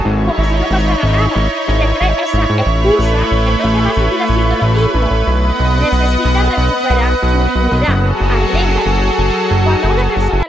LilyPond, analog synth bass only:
\new Staff \with { instrumentName = "Analog synth bass" } { \clef bass \time 4/4 \key cis \minor \tempo 4 = 92 gis,,8 gis,,8 gis,,8 gis,,8 gis,,16 r16 gis,,8 gis,,16 r16 gis,,16 gis,16 | a,,8 a,,8 a,,8 a,,8 a,,16 r16 a,,8 a,,8 a,,16 a,,16 | b,,8 b,,8 b,,8 b,,8 b,,16 r16 b,,8 b,,8 b,,16 b,,16 | fis,,8 fis,,8 fis,,8 fis,,8 fis,,16 r16 fis,,8 fis,,8 fis,,16 fis,,16 | }